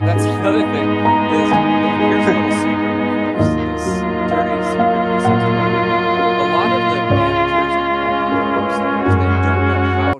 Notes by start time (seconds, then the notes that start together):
Already playing: G#2 G#3 B3 D#4 G#4 D#5 G#5
0.15 G#4
0.60 D#5
1.05 B3 A#5
1.52 D#3 G#5
1.98 G#4
2.44 D#5
2.91 B3
3.37 D#2 F#3 A#3 F4 D#5
3.85 F#3
4.31 F5
4.78 A#3 F5
5.25 A#2 F#5
5.71 F#3
6.17 A#4 F5
6.64 A#3
7.10 C#2 G#3 C#4 G#4 C#5
7.57 G#4
8.06 F5
8.32 A#4
8.55 C#4 B4
9.05 F#2 F#4 A#4 F#5
9.57 G#4
10.07 C#5